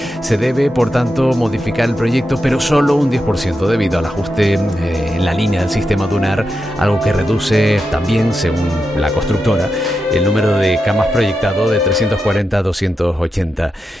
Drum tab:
SH |x-xxx-xxx-xxx-xx|x-xxx-xxx-xxx-xx|x-xxx-xxx-xxx-xx|x-xxx-xxx-xxx-xx|
CP |----------------|----------------|----------------|------------x---|

SH |x-xxx-xxx-xxx-xx|x-xxx-xxx-xxx-xx|
CP |------------x---|------------x---|